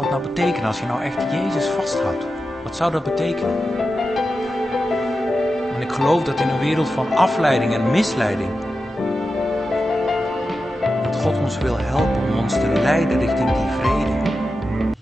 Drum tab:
SD |----------------|----------------|----------------|--------o-------|
T1 |----------------|----------------|----------------|----------oo----|
T2 |----------------|----------------|----------------|------------o---|
FT |----------------|----------------|----------------|--------------oo|
BD |----------------|----------------|----------------|----------------|

SD |----o-------o---|
T1 |----------------|
T2 |----------------|
FT |o--o--o-o--o--oo|
BD |o-------o-o-----|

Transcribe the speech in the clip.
het nou betekenen als je nou echt Jezus vasthoudt? Wat zou dat betekenen? En ik geloof dat in een wereld van afleiding en misleiding dat God ons wil helpen om ons te leiden richting die vrede